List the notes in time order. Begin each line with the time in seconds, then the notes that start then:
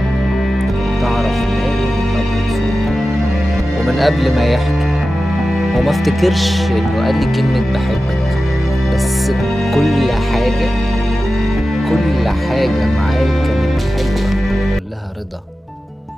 Already playing: C2 C3 G3 C4 D4 E4
0.00 G3
0.32 C3
0.69 G1 G3 A#3 D4 F4 A#5
1.06 G3
1.42 G1 G3
1.78 G3
2.51 G3 A3
2.87 D2 D3 C5 F5
3.23 D3 G3
3.59 D2 D3
3.63 F3
3.94 D3
3.99 E3
4.34 D3
4.67 D3
5.02 E2 E3 G3 E4 G4 B4
5.39 E3
5.75 E2 E3
6.12 E3
6.85 E3 A3
7.21 C2 C3 C4 D5
7.58 G3
7.95 C2 C3 F3
8.31 G3
8.36 E3
8.71 G3
9.04 C3
9.39 G1 G3 A#3 D4 F4 A#5
9.76 G3
10.12 G1 G3
10.49 G3
11.20 G3
11.25 A3
11.57 D2 D3 F4 C5
11.93 D3
11.97 G3
12.30 D2 D3 F3
12.67 D3 A3
13.07 C4
13.40 D3
13.76 G1 G3 D4 B4, snare
13.97 snare
14.13 G3, snare
14.32 high tom
14.50 G1 G3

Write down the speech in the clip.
كنت أعرف ماله من نبرة صوته ومن قبل ما يحكي وما افتكرش إنه قال لي كلمة بحبك. بس كل حاجة كل حاجة معاه كانت حلوة وكلها رضا.